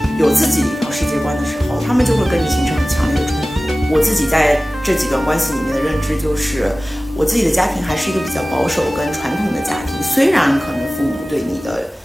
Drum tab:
HH |x--x--x--x--x--x--x--x--x--x--|------------------------------|------------------------------|------------------------------|
SD |------o-----o--------------o--|------------------o---o---o---|------------------------------|------------------------------|
BD |o--------------o--------o-----|o-o-o-o-o-o-o-o-o-o-o---o---o-|------------------------------|------------------------------|

HH |------------------------------|------------------------------|
SD |------------------------------|------------------------------|
BD |------------------------------|------------------------------|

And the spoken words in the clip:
有自己的一套世界观的时候，他们就会跟你形成很强烈的冲突。我自己在这几段关系里面的认知就是，我自己的家庭还是一个比较保守跟传统的家庭。虽然可能父母对你的